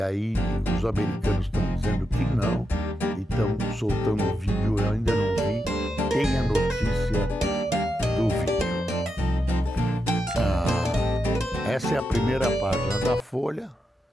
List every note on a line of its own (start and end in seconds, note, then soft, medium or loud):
0.35 0.82 G1 medium
0.35 0.54 D3 medium
0.35 0.54 F3 medium
0.35 0.54 A#3 medium
0.35 0.55 D4 medium
0.35 0.55 G4 medium
0.66 0.76 D3 medium
0.66 0.76 F3 medium
0.66 0.76 A#3 medium
0.66 0.76 D4 medium
0.66 0.76 G4 medium
0.92 1.18 A1 medium
0.92 1.14 D3 soft
0.92 1.14 F3 medium
0.92 1.14 A#3 medium
0.92 1.14 D4 medium
0.97 1.15 G4 medium
1.23 1.49 G1 medium
1.23 1.34 D3 medium
1.23 1.34 F3 medium
1.23 1.34 A#3 medium
1.23 1.34 D4 medium
1.23 1.35 G4 medium
1.53 2.00 F1 medium
1.53 1.72 F3 medium
1.53 1.73 C4 medium
1.53 1.73 D#4 medium
1.53 1.73 G#4 medium
1.83 1.93 F3 medium
1.83 1.93 C4 medium
1.83 1.93 D#4 medium
1.83 1.94 G#4 medium
2.11 2.58 A#1 medium
2.11 2.31 D3 medium
2.11 2.31 F3 medium
2.11 2.32 G#3 medium
2.11 2.31 A#3 medium
2.11 2.31 D4 medium
2.11 2.32 F4 medium
2.11 2.32 G#4 medium
2.11 2.32 A#4 medium
2.42 2.52 D3 medium
2.42 2.52 F3 medium
2.42 2.53 G#3 medium
2.42 2.52 A#3 medium
2.42 2.52 D4 medium
2.42 2.53 F4 medium
2.42 2.53 G#4 medium
2.42 2.53 A#4 medium
2.70 3.18 D#2 medium
2.70 2.89 D#3 medium
2.70 2.90 G3 medium
2.70 2.89 A#3 medium
2.70 2.90 D4 medium
2.70 2.90 G4 medium
3.00 3.11 D#3 medium
3.00 3.11 G3 medium
3.00 3.11 A#3 medium
3.00 3.11 D4 medium
3.00 3.12 G4 medium
3.29 3.77 A#1 medium
3.29 3.49 D#3 medium
3.29 3.50 G3 medium
3.29 3.49 A#3 medium
3.29 3.50 D4 medium
3.29 3.50 G4 medium
3.60 3.70 D#3 medium
3.60 3.70 G3 medium
3.60 3.70 A#3 medium
3.60 3.70 D4 medium
3.60 3.71 G4 medium
3.89 4.36 A1 medium
3.89 4.08 D#3 medium
3.89 4.08 G3 medium
3.89 4.08 C4 medium
3.89 4.08 G4 medium
3.89 4.09 A4 medium
4.19 4.29 D#3 medium
4.19 4.29 G3 medium
4.19 4.29 C4 medium
4.19 4.29 G4 medium
4.19 4.29 A4 medium
4.47 4.94 G#1 medium
4.47 4.66 D#3 medium
4.47 4.66 F#3 soft
4.47 4.66 C4 medium
4.47 4.67 D#4 soft
4.47 4.67 G#4 medium
4.77 4.87 D#3 medium
4.77 4.87 F#3 medium
4.77 4.88 C4 medium
4.77 4.88 D#4 medium
4.77 4.88 G#4 medium
5.06 5.53 G1 medium
5.06 5.26 D3 medium
5.06 5.27 G3 medium
5.06 5.27 A#3 medium
5.06 5.27 D4 medium
5.06 5.27 A4 medium
5.06 5.37 A#4 medium
5.38 5.47 D3 medium
5.38 5.47 G3 medium
5.38 5.47 A#3 medium
5.38 5.47 D4 medium
5.38 5.47 A4 medium
5.38 5.64 D5 medium
5.64 6.12 D2 medium
5.64 5.85 D3 medium
5.64 5.85 G3 medium
5.64 5.85 A#3 medium
5.64 5.85 D4 medium
5.64 6.13 C5 medium
5.68 5.85 A4 medium
5.98 6.07 D3 medium
5.98 6.07 G3 medium
5.98 6.07 A#3 medium
5.98 6.07 D4 medium
5.98 6.07 A4 medium
6.11 6.25 D4 soft
6.11 6.24 A4 medium
6.11 6.24 A#4 medium
6.15 6.25 A#3 soft
6.24 6.71 F1 medium
6.24 6.44 F3 medium
6.24 6.44 C4 medium
6.24 6.44 D#4 medium
6.24 6.53 G#4 medium
6.24 6.44 G#4 medium
6.54 6.64 F3 medium
6.54 6.65 C4 medium
6.54 6.65 D#4 medium
6.54 6.65 G#4 medium
6.54 6.70 A#4 medium
6.70 7.29 B4 medium
6.82 7.29 E1 medium
6.82 7.02 E3 medium
6.82 7.03 D4 medium
6.86 7.03 B3 medium
6.86 7.03 G#4 medium
6.86 7.03 B4 medium
7.13 7.23 E3 medium
7.13 7.23 B3 medium
7.13 7.23 D4 medium
7.13 7.24 G#4 medium
7.13 7.24 B4 medium
7.29 7.42 B3 soft
7.29 7.42 D4 soft
7.29 7.41 G#4 soft
7.41 7.88 D#2 medium
7.41 7.61 D#3 medium
7.41 7.61 G3 medium
7.41 7.61 A#3 medium
7.41 7.61 D4 medium
7.41 7.61 G4 medium
7.41 7.71 D5 medium
7.72 7.82 D#3 medium
7.72 7.82 G3 medium
7.72 7.82 A#3 medium
7.72 7.82 D4 medium
7.72 7.82 G4 medium
7.72 7.99 F5 medium
7.99 8.47 A#1 medium
7.99 8.19 D#3 medium
7.99 8.19 G3 medium
7.99 8.18 A#3 medium
7.99 8.19 D4 medium
7.99 8.19 G4 medium
7.99 8.44 D#5 medium
8.30 8.40 D#3 medium
8.30 8.40 G3 medium
8.30 8.40 A#3 medium
8.30 8.40 D4 medium
8.30 8.40 G4 medium
8.46 8.59 A#3 soft
8.46 8.59 D4 soft
8.46 8.58 G4 soft
8.46 8.60 D5 medium
8.58 9.06 F2 medium
8.58 8.78 F3 medium
8.58 8.78 C4 medium
8.58 8.78 D#4 medium
8.58 8.78 A4 medium
8.58 8.90 C5 medium
8.88 8.99 F3 medium
8.88 8.99 C4 medium
8.88 8.99 D#4 medium
8.88 9.00 A4 medium
8.88 9.06 D5 medium
9.06 9.64 D#5 medium
9.17 9.64 C2 medium
9.17 9.36 F3 medium
9.17 9.37 C4 medium
9.17 9.37 D#4 medium
9.17 9.37 A4 medium
9.48 9.58 F3 medium
9.48 9.58 C4 medium
9.48 9.58 D#4 medium
9.48 9.59 A4 medium
9.65 9.77 C4 soft
9.65 9.77 D#4 soft
9.65 9.76 A4 soft
9.76 10.23 A#1 medium
9.76 9.96 D3 medium
9.76 9.96 F3 medium
9.76 9.96 A#3 medium
9.76 9.96 D4 medium
9.76 9.96 A4 medium
10.06 10.16 D3 medium
10.06 10.17 F3 medium
10.06 10.17 A#3 medium
10.06 10.17 D4 medium
10.06 10.17 A4 medium
10.06 10.27 G5 medium
10.27 10.35 F5 medium
10.35 10.60 C2 medium
10.35 10.54 D3 medium
10.35 10.55 F3 medium
10.35 10.55 A#3 medium
10.35 10.55 D4 medium
10.35 10.55 A4 medium
10.35 10.66 D5 medium
10.65 10.90 A#1 medium
10.65 10.76 D3 medium
10.65 10.76 F3 medium
10.65 10.76 A#3 medium
10.65 10.76 D4 medium
10.65 10.76 A4 medium
10.65 10.85 C5 medium
10.83 10.95 A#3 soft
10.83 10.94 D4 soft
10.83 10.94 A4 soft
10.83 10.93 D5 medium
10.94 11.41 A1 medium
10.94 11.14 D#3 medium
10.94 11.14 G3 medium
10.94 11.15 C4 medium
10.94 11.15 G4 medium
10.94 11.15 A4 medium
10.94 11.33 D#5 medium
11.24 11.34 D#3 medium
11.24 11.34 G3 medium
11.24 11.35 C4 medium
11.24 11.34 G4 medium
11.24 11.35 A4 medium
11.35 11.40 B4 medium
11.41 11.68 C5 medium
11.52 11.99 D2 medium
11.52 11.72 D3 medium
11.52 11.72 A3 medium
11.52 11.73 C4 medium
11.52 11.72 F#4 medium
11.52 11.73 A4 medium
11.83 11.93 D3 medium
11.83 11.93 A3 medium
11.83 11.94 C4 medium
11.83 11.94 F#4 medium
11.83 11.94 A4 medium
11.99 12.11 C4 soft
11.99 12.11 F#4 medium
11.99 12.11 A4 soft
12.11 12.59 G1 medium
12.11 12.30 D3 medium
12.11 12.30 G3 medium
12.11 12.31 A#3 medium
12.11 12.30 D4 medium
12.11 12.31 A4 medium
12.11 12.43 A#4 medium
12.41 12.51 D3 medium
12.41 12.52 G3 medium
12.41 12.52 A#3 medium
12.41 12.52 D4 medium
12.41 12.52 A4 medium
12.41 12.72 D5 medium
12.71 13.18 E1 medium
12.71 12.90 E3 medium
12.71 12.90 B3 medium
12.71 12.90 D4 medium
12.71 12.91 G#4 medium
12.71 12.90 B4 medium
12.71 12.90 C#5 medium
12.90 13.02 B4 medium
13.01 13.11 E3 medium
13.01 13.11 B3 medium
13.01 13.11 D4 medium
13.01 13.12 G#4 medium
13.01 13.12 B4 medium
13.01 13.20 B4 medium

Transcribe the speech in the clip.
aí os americanos estão dizendo que não, e estão soltando o vídeo, eu ainda não vi, tem a notícia do vídeo. Ah, essa é a primeira página da Folha.